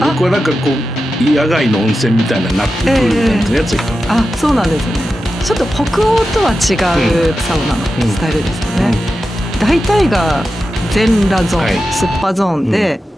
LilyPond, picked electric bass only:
\new Staff \with { instrumentName = "Picked electric bass" } { \clef bass \time 4/4 \key bes \lydian \tempo 4 = 98 r1 | bes,,8 bes,,8 g,8 g,,8 bes,4 bes,,8 bes,,8 | bes,,8 bes,,8 bes,,8 g,,8 f,,8 a,,8 gis,,8 f,8 | bes,,8 bes,,8 g,8 g,,8 bes,4 bes,,8 bes,,8 |
bes,,8 bes,,8 bes,,8 bes,,8 bes,,8 bes,,8 f,,8 e,,8 | }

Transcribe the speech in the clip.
あ。僕はなんかこう野外の温泉みたいななってるプールみたいなやつは行ったことある。あそうなんですよねちょっと北欧とは違うサウナのスタイルですよね、大体が全裸ゾーン、はい。スッパゾーンで、